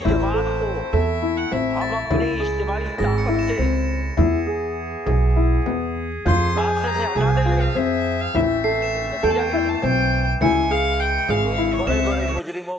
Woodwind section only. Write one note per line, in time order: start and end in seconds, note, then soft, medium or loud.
0.00 2.07 C4 medium
0.05 2.09 A3 medium
0.05 4.13 E4 medium
2.11 4.15 C#3 medium
2.11 4.15 G#3 medium
4.17 6.08 E3 medium
4.17 6.08 B3 medium
4.17 8.30 G#4 medium
6.25 8.32 F3 medium
6.25 10.37 C4 medium
8.35 12.40 E3 medium
8.35 10.39 A3 medium
10.41 12.40 C#3 medium
10.41 12.40 G#3 medium